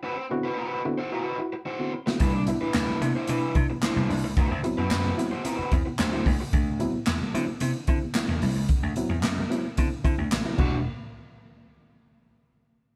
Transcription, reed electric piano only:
\new Staff \with { instrumentName = "Reed electric piano" } { \time 4/4 \key d \major \tempo 4 = 111 r8 <d b c' e' fis'>16 <e' fis'>16 r8 <d b c' e' fis'>16 r16 <e' fis'>16 r16 <e' fis'>16 r8 <d b c' e' fis'>16 r16 <d b c' e' fis'>16 | <c g>16 r16 <b d' e'>16 <d' e'>16 r8 <b d' e'>16 r16 <d' e'>16 <c g>16 <d' e'>16 r16 <d' e'>16 <c g>16 <d' e'>16 r16 | d16 r16 <fis b c' e'>16 <c' e'>16 r8 <fis b c' e'>16 r16 <c' e'>16 d16 <c' e'>16 r16 d16 <fis b c' e'>16 <c' e'>16 r16 | d16 r16 <fis b c' e'>16 <c' e'>16 r8 <fis b c' e'>16 r16 <c' e'>16 d16 <c' e'>16 r16 <c' e'>16 d16 <c' e'>16 r16 |
d16 r16 <fis b c' e'>16 <c' e'>16 r8 <fis b c' e'>16 r16 <c' e'>16 d16 <c' e'>16 r8 <fis b c' e'>16 <g d' fis'>8 | r1 | }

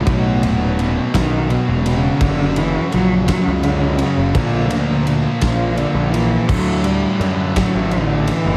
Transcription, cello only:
\new Staff \with { instrumentName = "Cello" } { \clef bass \time 6/8 \key d \major \tempo 4. = 56 a,4 r8 dis8 b,8 cis8 | d8 e8 fis8 fis8 d8 cis8 | d4 r8 f8 d8 e8 | fis8 g8 r8 fis8 d8 e8 | }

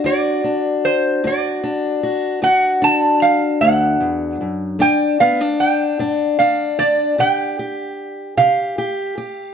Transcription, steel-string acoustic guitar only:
\new Staff \with { instrumentName = "Steel-string acoustic guitar" } { \time 12/8 \key d \mixolydian \tempo 4. = 50 << { fis'8 d'4 fis'8 d'8 fis'8 fis'8 d'2~ d'8 | d'8 b16 d'8. d'8 d'8 d'8 g'8 g'4 g'8 g'8 g'8 | } \\ { d,4 r8 d,4 r8 d,4 r8 d,8 e,8 fis,8 | g,4 r8 g,4 r8 c4 r8 c4 r8 | } >> }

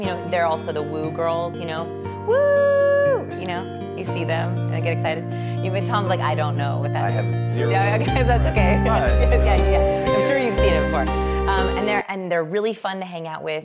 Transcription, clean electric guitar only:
\new Staff \with { instrumentName = "Clean electric guitar" } { \time 4/4 \key g \minor \tempo 4 = 60 << { <g bes f' bes'>8 bes16 f'8 f'16 bes8 bes'8 bes16 f'8 f'16 bes8 | <f d' f' bes'>8 d'16 f'8 f'16 d'8 c''8 d'16 f'8 f'16 d'8 | r4 c'4 c'8 ees'8 g'8 c'8 | } \\ { g,16 g8. d8. g16 g,16 g8. d8. g16 | bes,16 f8. bes,8. f16 bes,16 f8. bes,8. f16 | c8 g4 g2~ g8 | } >> }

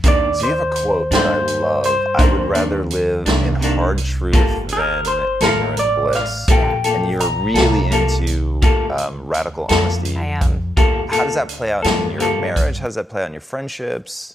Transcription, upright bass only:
\new Staff \with { instrumentName = "Upright bass" } { \clef bass \time 12/8 \key g \minor \tempo 4. = 56 ees,4. g,4. ees,4. c,4. | g,,4. a,,4. bes,,4. c,4. | d,4. f,4. d,4. g,4. | }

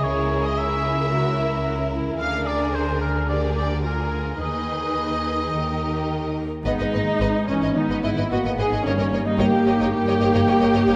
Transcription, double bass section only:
\new Staff \with { instrumentName = "Double bass section" } { \clef bass \time 4/4 \key gis \minor \tempo 4 = 110 cis,1 | d,1 | dis,2 dis,4.~ dis,16 r16 | gis,,16 gis,,16 gis,,16 r16 gis,,16 r16 gis,,16 gis,,16 r16 gis,,16 gis,,16 gis,,16 gis,,16 gis,,16 gis,,16 gis,,16 |
g,,16 g,,16 g,,16 r16 g,,16 r16 g,,16 g,,16 r16 g,,16 g,,16 g,,16 g,,16 g,,16 g,,16 g,,16 | }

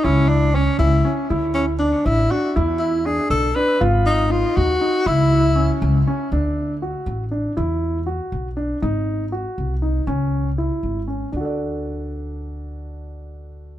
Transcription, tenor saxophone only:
\new Staff \with { instrumentName = "Tenor saxophone" } { \time 5/8 \key d \lydian \tempo 4 = 120 cis'8 d'8 cis'8 e'8. r16 | r8 cis'8 d'8 e'8 fis'8 | r8 e'8 gis'8 a'8 b'8 | r8 dis'8 f'8 fis'4 |
e'4. r4 | r2 r8 | r2 r8 | r2 r8 |
r2 r8 | r2 r8 | r2 r8 | }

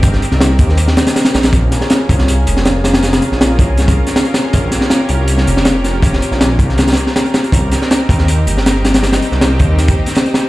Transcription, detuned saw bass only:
\new Staff \with { instrumentName = "Detuned saw bass" } { \clef bass \time 4/4 \key bes \dorian \tempo 4 = 160 g,,8 r16 c,8. ees,4 r4 bes,,8 | bes,,8 r4 c,4 f,,4.~ | f,,8 r16 bes,,8. c,4 r4. | bes,,8 r4 c,4 f,,4.~ |
f,,8 r16 bes,,8. c,4 r4. | c,8 r4 ees,4 g,,4.~ | g,,8 r16 c,8. ees,4 r4. | }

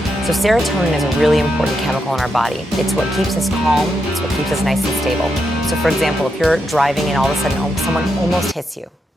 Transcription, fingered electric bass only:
\new Staff \with { instrumentName = "Fingered electric bass" } { \clef bass \time 4/4 \key c \minor \tempo 4 = 113 c,8 c,8 d,4 ees,4 c,8 r8 | r4 c,8 c,8 c,8 ees,8 c,8 f,8 | c,8 c,8 d,4 ees,4 c,8 r8 | r4 c,8 c,8 c,8 ees,8 c,8 f,8 | }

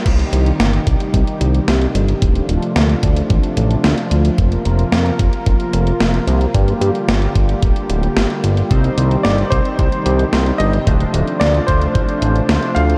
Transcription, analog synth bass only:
\new Staff \with { instrumentName = "Analog synth bass" } { \clef bass \time 4/4 \key c \dorian \tempo 4 = 111 c,8 c,8 g,,8 c,8 c,8 c,8 c,8 g,,8 | d,,8 d,,8 d,8 d,8 a,,8 a,,8 d,8 d,8 | f,,8 f,,8 f,8 f,,8 f,,8 f,,8 f,,8 c,8 | g,8 g,8 g,,8 g,,8 d,,8 d,,8 g,,8 g,,8 |
c,8 c,8 g,,8 c,8 c,8 c,8 c,8 g,,8 | d,,8 d,,8 d,8 d,8 a,,8 a,,8 d,8 d,8 | }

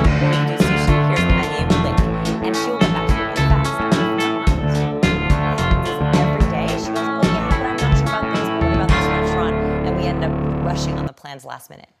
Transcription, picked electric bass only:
\new Staff \with { instrumentName = "Picked electric bass" } { \clef bass \time 4/4 \key d \minor \tempo 4 = 108 d,16 d8 r16 d,8 d8 f,8 r16 e,,8. a,,8~ | a,,16 a,8 r16 a,,8 a,8 cis,8 r16 a,4~ a,16 | d,,16 d,8 r16 d,,8 d,8 f,,8 r16 d,8. a,,8~ | a,,16 a,8 r16 a,,8 a,8 cis,8 r16 a,4~ a,16 |
d,,1 | }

